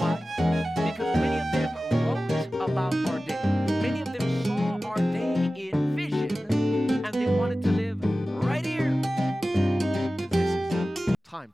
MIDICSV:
0, 0, Header, 1, 5, 480
1, 0, Start_track
1, 0, Key_signature, -3, "minor"
1, 0, Tempo, 382166
1, 1436, Time_signature, 4, 2, 24, 8
1, 14003, End_track
2, 0, Start_track
2, 0, Title_t, "Violin"
2, 0, Program_c, 0, 40
2, 0, Note_on_c, 0, 76, 82
2, 288, Note_off_c, 0, 76, 0
2, 296, Note_on_c, 0, 80, 107
2, 485, Note_on_c, 0, 78, 88
2, 504, Note_off_c, 0, 80, 0
2, 653, Note_on_c, 0, 80, 109
2, 672, Note_off_c, 0, 78, 0
2, 812, Note_on_c, 0, 78, 75
2, 831, Note_off_c, 0, 80, 0
2, 964, Note_on_c, 0, 76, 83
2, 983, Note_off_c, 0, 78, 0
2, 1247, Note_off_c, 0, 76, 0
2, 1255, Note_on_c, 0, 78, 108
2, 1437, Note_on_c, 0, 79, 109
2, 1456, Note_off_c, 0, 78, 0
2, 2199, Note_off_c, 0, 79, 0
2, 2206, Note_on_c, 0, 75, 88
2, 2417, Note_on_c, 0, 73, 77
2, 2436, Note_off_c, 0, 75, 0
2, 2688, Note_off_c, 0, 73, 0
2, 2695, Note_on_c, 0, 67, 85
2, 2804, Note_off_c, 0, 67, 0
2, 14003, End_track
3, 0, Start_track
3, 0, Title_t, "Steel-string acoustic guitar"
3, 0, Program_c, 1, 25
3, 3661, Note_on_c, 1, 63, 96
3, 3844, Note_off_c, 1, 63, 0
3, 3849, Note_on_c, 1, 62, 90
3, 4115, Note_off_c, 1, 62, 0
3, 4134, Note_on_c, 1, 60, 95
3, 4618, Note_off_c, 1, 60, 0
3, 4623, Note_on_c, 1, 63, 87
3, 5062, Note_off_c, 1, 63, 0
3, 5096, Note_on_c, 1, 60, 73
3, 5159, Note_off_c, 1, 60, 0
3, 5279, Note_on_c, 1, 58, 97
3, 5580, Note_off_c, 1, 58, 0
3, 5587, Note_on_c, 1, 56, 77
3, 6047, Note_off_c, 1, 56, 0
3, 6052, Note_on_c, 1, 58, 78
3, 6115, Note_off_c, 1, 58, 0
3, 6247, Note_on_c, 1, 60, 72
3, 6966, Note_off_c, 1, 60, 0
3, 7907, Note_on_c, 1, 56, 67
3, 7975, Note_off_c, 1, 56, 0
3, 7980, Note_on_c, 1, 57, 73
3, 8043, Note_off_c, 1, 57, 0
3, 8183, Note_on_c, 1, 62, 83
3, 8646, Note_off_c, 1, 62, 0
3, 8651, Note_on_c, 1, 60, 84
3, 8729, Note_off_c, 1, 60, 0
3, 8958, Note_on_c, 1, 59, 77
3, 9392, Note_off_c, 1, 59, 0
3, 10854, Note_on_c, 1, 63, 78
3, 11345, Note_on_c, 1, 67, 99
3, 11349, Note_off_c, 1, 63, 0
3, 11787, Note_off_c, 1, 67, 0
3, 11837, Note_on_c, 1, 65, 97
3, 12311, Note_on_c, 1, 63, 86
3, 12320, Note_off_c, 1, 65, 0
3, 12750, Note_off_c, 1, 63, 0
3, 12792, Note_on_c, 1, 65, 70
3, 12855, Note_off_c, 1, 65, 0
3, 12977, Note_on_c, 1, 67, 106
3, 13416, Note_off_c, 1, 67, 0
3, 13460, Note_on_c, 1, 63, 66
3, 13762, Note_off_c, 1, 63, 0
3, 13762, Note_on_c, 1, 65, 83
3, 14003, Note_off_c, 1, 65, 0
3, 14003, End_track
4, 0, Start_track
4, 0, Title_t, "Steel-string acoustic guitar"
4, 0, Program_c, 2, 25
4, 19, Note_on_c, 2, 52, 95
4, 20, Note_on_c, 2, 61, 89
4, 22, Note_on_c, 2, 56, 84
4, 27, Note_on_c, 2, 68, 99
4, 27, Note_on_c, 2, 70, 108
4, 150, Note_off_c, 2, 52, 0
4, 150, Note_off_c, 2, 61, 0
4, 151, Note_off_c, 2, 56, 0
4, 153, Note_off_c, 2, 68, 0
4, 154, Note_off_c, 2, 70, 0
4, 481, Note_on_c, 2, 52, 72
4, 486, Note_on_c, 2, 56, 80
4, 490, Note_on_c, 2, 61, 80
4, 490, Note_on_c, 2, 68, 73
4, 497, Note_on_c, 2, 70, 86
4, 744, Note_off_c, 2, 52, 0
4, 746, Note_off_c, 2, 56, 0
4, 748, Note_off_c, 2, 61, 0
4, 748, Note_off_c, 2, 68, 0
4, 752, Note_off_c, 2, 70, 0
4, 957, Note_on_c, 2, 52, 86
4, 965, Note_on_c, 2, 56, 89
4, 968, Note_on_c, 2, 61, 90
4, 969, Note_on_c, 2, 68, 95
4, 972, Note_on_c, 2, 70, 100
4, 1097, Note_off_c, 2, 52, 0
4, 1101, Note_off_c, 2, 56, 0
4, 1103, Note_off_c, 2, 61, 0
4, 1103, Note_off_c, 2, 68, 0
4, 1104, Note_off_c, 2, 70, 0
4, 1255, Note_on_c, 2, 70, 76
4, 1267, Note_on_c, 2, 68, 61
4, 1273, Note_on_c, 2, 61, 57
4, 1430, Note_off_c, 2, 70, 0
4, 1431, Note_off_c, 2, 61, 0
4, 1436, Note_off_c, 2, 68, 0
4, 1442, Note_on_c, 2, 51, 87
4, 1446, Note_on_c, 2, 61, 84
4, 1454, Note_on_c, 2, 58, 75
4, 1457, Note_on_c, 2, 67, 91
4, 1458, Note_on_c, 2, 70, 88
4, 1703, Note_off_c, 2, 51, 0
4, 1705, Note_off_c, 2, 61, 0
4, 1709, Note_off_c, 2, 58, 0
4, 1710, Note_off_c, 2, 67, 0
4, 1711, Note_off_c, 2, 70, 0
4, 1916, Note_on_c, 2, 61, 105
4, 1920, Note_on_c, 2, 51, 89
4, 1921, Note_on_c, 2, 58, 99
4, 1927, Note_on_c, 2, 67, 95
4, 1929, Note_on_c, 2, 70, 106
4, 2055, Note_off_c, 2, 61, 0
4, 2057, Note_off_c, 2, 51, 0
4, 2057, Note_off_c, 2, 58, 0
4, 2061, Note_off_c, 2, 67, 0
4, 2061, Note_off_c, 2, 70, 0
4, 2402, Note_on_c, 2, 51, 71
4, 2405, Note_on_c, 2, 61, 83
4, 2405, Note_on_c, 2, 67, 75
4, 2408, Note_on_c, 2, 58, 91
4, 2411, Note_on_c, 2, 70, 90
4, 2661, Note_off_c, 2, 51, 0
4, 2663, Note_off_c, 2, 61, 0
4, 2663, Note_off_c, 2, 67, 0
4, 2664, Note_off_c, 2, 58, 0
4, 2666, Note_off_c, 2, 70, 0
4, 2870, Note_on_c, 2, 51, 87
4, 2878, Note_on_c, 2, 61, 99
4, 2879, Note_on_c, 2, 58, 104
4, 2888, Note_on_c, 2, 67, 104
4, 2891, Note_on_c, 2, 70, 104
4, 3011, Note_off_c, 2, 51, 0
4, 3015, Note_off_c, 2, 61, 0
4, 3016, Note_off_c, 2, 58, 0
4, 3020, Note_off_c, 2, 67, 0
4, 3022, Note_off_c, 2, 70, 0
4, 3169, Note_on_c, 2, 70, 73
4, 3183, Note_on_c, 2, 67, 67
4, 3185, Note_on_c, 2, 61, 59
4, 3345, Note_off_c, 2, 70, 0
4, 3348, Note_on_c, 2, 48, 58
4, 3349, Note_off_c, 2, 67, 0
4, 3351, Note_on_c, 2, 55, 58
4, 3353, Note_off_c, 2, 61, 0
4, 3358, Note_on_c, 2, 58, 64
4, 3358, Note_on_c, 2, 63, 73
4, 3364, Note_on_c, 2, 67, 73
4, 3614, Note_off_c, 2, 48, 0
4, 3616, Note_off_c, 2, 55, 0
4, 3619, Note_off_c, 2, 58, 0
4, 3619, Note_off_c, 2, 63, 0
4, 3622, Note_off_c, 2, 67, 0
4, 3816, Note_on_c, 2, 48, 79
4, 3824, Note_on_c, 2, 55, 71
4, 3825, Note_on_c, 2, 58, 81
4, 3829, Note_on_c, 2, 63, 88
4, 3833, Note_on_c, 2, 67, 94
4, 3963, Note_off_c, 2, 48, 0
4, 3968, Note_off_c, 2, 55, 0
4, 3968, Note_off_c, 2, 58, 0
4, 3970, Note_off_c, 2, 63, 0
4, 3972, Note_off_c, 2, 67, 0
4, 4309, Note_on_c, 2, 48, 73
4, 4311, Note_on_c, 2, 55, 63
4, 4313, Note_on_c, 2, 58, 71
4, 4317, Note_on_c, 2, 63, 70
4, 4321, Note_on_c, 2, 67, 71
4, 4575, Note_off_c, 2, 48, 0
4, 4576, Note_off_c, 2, 55, 0
4, 4577, Note_off_c, 2, 58, 0
4, 4578, Note_off_c, 2, 63, 0
4, 4581, Note_off_c, 2, 67, 0
4, 4599, Note_on_c, 2, 67, 61
4, 4606, Note_on_c, 2, 63, 48
4, 4613, Note_on_c, 2, 58, 45
4, 4766, Note_off_c, 2, 58, 0
4, 4772, Note_off_c, 2, 63, 0
4, 4772, Note_on_c, 2, 55, 83
4, 4774, Note_off_c, 2, 67, 0
4, 4774, Note_on_c, 2, 48, 82
4, 4781, Note_on_c, 2, 58, 87
4, 4787, Note_on_c, 2, 63, 97
4, 4789, Note_on_c, 2, 67, 88
4, 4922, Note_off_c, 2, 55, 0
4, 4923, Note_off_c, 2, 48, 0
4, 4927, Note_off_c, 2, 58, 0
4, 4929, Note_off_c, 2, 63, 0
4, 4930, Note_off_c, 2, 67, 0
4, 5256, Note_on_c, 2, 48, 61
4, 5258, Note_on_c, 2, 53, 66
4, 5265, Note_on_c, 2, 63, 66
4, 5266, Note_on_c, 2, 60, 66
4, 5274, Note_on_c, 2, 68, 65
4, 5529, Note_off_c, 2, 48, 0
4, 5529, Note_off_c, 2, 53, 0
4, 5533, Note_off_c, 2, 63, 0
4, 5534, Note_off_c, 2, 60, 0
4, 5537, Note_off_c, 2, 68, 0
4, 5739, Note_on_c, 2, 53, 74
4, 5742, Note_on_c, 2, 48, 81
4, 5743, Note_on_c, 2, 60, 94
4, 5749, Note_on_c, 2, 68, 89
4, 5750, Note_on_c, 2, 63, 82
4, 5886, Note_off_c, 2, 53, 0
4, 5887, Note_off_c, 2, 48, 0
4, 5888, Note_off_c, 2, 60, 0
4, 5891, Note_off_c, 2, 63, 0
4, 5891, Note_off_c, 2, 68, 0
4, 6222, Note_on_c, 2, 48, 62
4, 6226, Note_on_c, 2, 60, 63
4, 6226, Note_on_c, 2, 63, 71
4, 6232, Note_on_c, 2, 53, 63
4, 6234, Note_on_c, 2, 68, 67
4, 6492, Note_off_c, 2, 48, 0
4, 6494, Note_off_c, 2, 60, 0
4, 6494, Note_off_c, 2, 63, 0
4, 6497, Note_off_c, 2, 53, 0
4, 6498, Note_off_c, 2, 68, 0
4, 6523, Note_on_c, 2, 68, 56
4, 6537, Note_on_c, 2, 63, 53
4, 6544, Note_on_c, 2, 60, 54
4, 6703, Note_off_c, 2, 68, 0
4, 6708, Note_off_c, 2, 60, 0
4, 6710, Note_off_c, 2, 63, 0
4, 6718, Note_on_c, 2, 53, 88
4, 6719, Note_on_c, 2, 48, 81
4, 6723, Note_on_c, 2, 60, 83
4, 6724, Note_on_c, 2, 63, 94
4, 6726, Note_on_c, 2, 68, 83
4, 6856, Note_off_c, 2, 48, 0
4, 6856, Note_off_c, 2, 53, 0
4, 6858, Note_off_c, 2, 60, 0
4, 6859, Note_off_c, 2, 63, 0
4, 6860, Note_off_c, 2, 68, 0
4, 7203, Note_on_c, 2, 57, 63
4, 7204, Note_on_c, 2, 50, 62
4, 7204, Note_on_c, 2, 60, 70
4, 7214, Note_on_c, 2, 66, 61
4, 7217, Note_on_c, 2, 69, 68
4, 7463, Note_off_c, 2, 57, 0
4, 7464, Note_off_c, 2, 50, 0
4, 7464, Note_off_c, 2, 60, 0
4, 7469, Note_off_c, 2, 66, 0
4, 7470, Note_off_c, 2, 69, 0
4, 7685, Note_on_c, 2, 50, 82
4, 7685, Note_on_c, 2, 57, 80
4, 7690, Note_on_c, 2, 60, 74
4, 7690, Note_on_c, 2, 69, 96
4, 7693, Note_on_c, 2, 66, 88
4, 7820, Note_off_c, 2, 50, 0
4, 7820, Note_off_c, 2, 57, 0
4, 7822, Note_off_c, 2, 60, 0
4, 7822, Note_off_c, 2, 69, 0
4, 7824, Note_off_c, 2, 66, 0
4, 8162, Note_on_c, 2, 50, 64
4, 8162, Note_on_c, 2, 60, 68
4, 8165, Note_on_c, 2, 57, 66
4, 8170, Note_on_c, 2, 66, 65
4, 8170, Note_on_c, 2, 69, 71
4, 8423, Note_off_c, 2, 50, 0
4, 8423, Note_off_c, 2, 60, 0
4, 8425, Note_off_c, 2, 57, 0
4, 8427, Note_off_c, 2, 66, 0
4, 8427, Note_off_c, 2, 69, 0
4, 8446, Note_on_c, 2, 69, 53
4, 8459, Note_on_c, 2, 66, 57
4, 8467, Note_on_c, 2, 60, 49
4, 8626, Note_off_c, 2, 69, 0
4, 8630, Note_off_c, 2, 60, 0
4, 8632, Note_off_c, 2, 66, 0
4, 8642, Note_on_c, 2, 50, 78
4, 8645, Note_on_c, 2, 57, 78
4, 8645, Note_on_c, 2, 60, 83
4, 8647, Note_on_c, 2, 66, 78
4, 8654, Note_on_c, 2, 69, 88
4, 8779, Note_off_c, 2, 50, 0
4, 8781, Note_off_c, 2, 57, 0
4, 8781, Note_off_c, 2, 60, 0
4, 8782, Note_off_c, 2, 66, 0
4, 8785, Note_off_c, 2, 69, 0
4, 9125, Note_on_c, 2, 50, 58
4, 9131, Note_on_c, 2, 59, 73
4, 9132, Note_on_c, 2, 53, 70
4, 9137, Note_on_c, 2, 62, 67
4, 9141, Note_on_c, 2, 67, 63
4, 9385, Note_off_c, 2, 50, 0
4, 9388, Note_off_c, 2, 59, 0
4, 9389, Note_off_c, 2, 53, 0
4, 9391, Note_off_c, 2, 62, 0
4, 9393, Note_off_c, 2, 67, 0
4, 9606, Note_on_c, 2, 50, 82
4, 9607, Note_on_c, 2, 53, 89
4, 9609, Note_on_c, 2, 59, 98
4, 9613, Note_on_c, 2, 62, 77
4, 9618, Note_on_c, 2, 67, 101
4, 9741, Note_off_c, 2, 50, 0
4, 9742, Note_off_c, 2, 53, 0
4, 9743, Note_off_c, 2, 59, 0
4, 9745, Note_off_c, 2, 62, 0
4, 9747, Note_off_c, 2, 67, 0
4, 10070, Note_on_c, 2, 50, 67
4, 10077, Note_on_c, 2, 53, 69
4, 10079, Note_on_c, 2, 59, 71
4, 10080, Note_on_c, 2, 62, 70
4, 10084, Note_on_c, 2, 67, 76
4, 10339, Note_off_c, 2, 50, 0
4, 10342, Note_off_c, 2, 53, 0
4, 10343, Note_off_c, 2, 59, 0
4, 10343, Note_off_c, 2, 62, 0
4, 10346, Note_off_c, 2, 67, 0
4, 10379, Note_on_c, 2, 67, 63
4, 10388, Note_on_c, 2, 62, 49
4, 10398, Note_on_c, 2, 59, 44
4, 10553, Note_off_c, 2, 67, 0
4, 10558, Note_off_c, 2, 62, 0
4, 10559, Note_off_c, 2, 59, 0
4, 10571, Note_on_c, 2, 50, 77
4, 10573, Note_on_c, 2, 53, 90
4, 10574, Note_on_c, 2, 59, 92
4, 10581, Note_on_c, 2, 67, 77
4, 10582, Note_on_c, 2, 62, 90
4, 10705, Note_off_c, 2, 50, 0
4, 10706, Note_off_c, 2, 53, 0
4, 10706, Note_off_c, 2, 59, 0
4, 10710, Note_off_c, 2, 62, 0
4, 10710, Note_off_c, 2, 67, 0
4, 11041, Note_on_c, 2, 48, 61
4, 11044, Note_on_c, 2, 60, 59
4, 11047, Note_on_c, 2, 55, 59
4, 11051, Note_on_c, 2, 67, 72
4, 11056, Note_on_c, 2, 63, 66
4, 11304, Note_off_c, 2, 48, 0
4, 11306, Note_off_c, 2, 60, 0
4, 11308, Note_off_c, 2, 55, 0
4, 11309, Note_off_c, 2, 67, 0
4, 11312, Note_off_c, 2, 63, 0
4, 11519, Note_on_c, 2, 48, 75
4, 11527, Note_on_c, 2, 55, 82
4, 11528, Note_on_c, 2, 60, 81
4, 11535, Note_on_c, 2, 63, 80
4, 11535, Note_on_c, 2, 67, 86
4, 11659, Note_off_c, 2, 48, 0
4, 11663, Note_off_c, 2, 55, 0
4, 11664, Note_off_c, 2, 60, 0
4, 11667, Note_off_c, 2, 63, 0
4, 11667, Note_off_c, 2, 67, 0
4, 12009, Note_on_c, 2, 48, 74
4, 12013, Note_on_c, 2, 55, 61
4, 12013, Note_on_c, 2, 60, 66
4, 12015, Note_on_c, 2, 63, 82
4, 12015, Note_on_c, 2, 67, 72
4, 12269, Note_off_c, 2, 48, 0
4, 12271, Note_off_c, 2, 55, 0
4, 12271, Note_off_c, 2, 60, 0
4, 12272, Note_off_c, 2, 63, 0
4, 12272, Note_off_c, 2, 67, 0
4, 12315, Note_on_c, 2, 67, 51
4, 12324, Note_on_c, 2, 63, 53
4, 12333, Note_on_c, 2, 60, 48
4, 12476, Note_off_c, 2, 63, 0
4, 12481, Note_off_c, 2, 60, 0
4, 12482, Note_off_c, 2, 67, 0
4, 12489, Note_on_c, 2, 55, 71
4, 12491, Note_on_c, 2, 48, 76
4, 12492, Note_on_c, 2, 63, 84
4, 12496, Note_on_c, 2, 60, 83
4, 12500, Note_on_c, 2, 67, 91
4, 12625, Note_off_c, 2, 48, 0
4, 12625, Note_off_c, 2, 55, 0
4, 12626, Note_off_c, 2, 63, 0
4, 12628, Note_off_c, 2, 60, 0
4, 12630, Note_off_c, 2, 67, 0
4, 12966, Note_on_c, 2, 53, 66
4, 12970, Note_on_c, 2, 55, 62
4, 12972, Note_on_c, 2, 60, 62
4, 12975, Note_on_c, 2, 65, 57
4, 12975, Note_on_c, 2, 69, 82
4, 13227, Note_off_c, 2, 53, 0
4, 13229, Note_off_c, 2, 55, 0
4, 13231, Note_off_c, 2, 60, 0
4, 13232, Note_off_c, 2, 65, 0
4, 13232, Note_off_c, 2, 69, 0
4, 13450, Note_on_c, 2, 53, 70
4, 13458, Note_on_c, 2, 60, 87
4, 13459, Note_on_c, 2, 55, 82
4, 13459, Note_on_c, 2, 65, 76
4, 13462, Note_on_c, 2, 69, 81
4, 13586, Note_off_c, 2, 53, 0
4, 13589, Note_off_c, 2, 60, 0
4, 13590, Note_off_c, 2, 55, 0
4, 13590, Note_off_c, 2, 65, 0
4, 13591, Note_off_c, 2, 69, 0
4, 13920, Note_on_c, 2, 55, 74
4, 13925, Note_on_c, 2, 53, 59
4, 13928, Note_on_c, 2, 60, 67
4, 13931, Note_on_c, 2, 65, 79
4, 13939, Note_on_c, 2, 69, 68
4, 14003, Note_off_c, 2, 53, 0
4, 14003, Note_off_c, 2, 55, 0
4, 14003, Note_off_c, 2, 60, 0
4, 14003, Note_off_c, 2, 65, 0
4, 14003, Note_off_c, 2, 69, 0
4, 14003, End_track
5, 0, Start_track
5, 0, Title_t, "Cello"
5, 0, Program_c, 3, 42
5, 0, Note_on_c, 3, 46, 95
5, 286, Note_off_c, 3, 46, 0
5, 476, Note_on_c, 3, 40, 83
5, 1243, Note_off_c, 3, 40, 0
5, 1433, Note_on_c, 3, 39, 93
5, 2200, Note_off_c, 3, 39, 0
5, 2399, Note_on_c, 3, 46, 92
5, 3164, Note_off_c, 3, 46, 0
5, 3353, Note_on_c, 3, 48, 71
5, 4120, Note_off_c, 3, 48, 0
5, 4312, Note_on_c, 3, 43, 78
5, 5080, Note_off_c, 3, 43, 0
5, 5268, Note_on_c, 3, 48, 70
5, 6038, Note_off_c, 3, 48, 0
5, 6223, Note_on_c, 3, 53, 77
5, 6996, Note_off_c, 3, 53, 0
5, 7190, Note_on_c, 3, 50, 80
5, 7961, Note_off_c, 3, 50, 0
5, 8158, Note_on_c, 3, 45, 84
5, 8926, Note_off_c, 3, 45, 0
5, 9116, Note_on_c, 3, 43, 70
5, 9501, Note_off_c, 3, 43, 0
5, 9596, Note_on_c, 3, 43, 75
5, 10005, Note_off_c, 3, 43, 0
5, 10084, Note_on_c, 3, 44, 74
5, 10489, Note_off_c, 3, 44, 0
5, 10564, Note_on_c, 3, 47, 71
5, 10970, Note_off_c, 3, 47, 0
5, 11037, Note_on_c, 3, 48, 75
5, 11806, Note_off_c, 3, 48, 0
5, 11988, Note_on_c, 3, 43, 80
5, 12761, Note_off_c, 3, 43, 0
5, 12951, Note_on_c, 3, 41, 71
5, 13723, Note_off_c, 3, 41, 0
5, 13906, Note_on_c, 3, 36, 82
5, 14003, Note_off_c, 3, 36, 0
5, 14003, End_track
0, 0, End_of_file